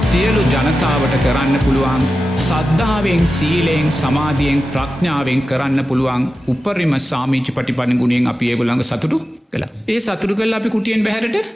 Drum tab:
RD |x-x-x-x-x-x-x-x-|x-x-x-x-x-x-x-x-|x-x-x-x-x-x-x-x-|
SD |----o-------o---|----o-------o---|----o-------o-o-|
BD |o-----o-o-----o-|o-----o-o-----o-|o-----ooo-----o-|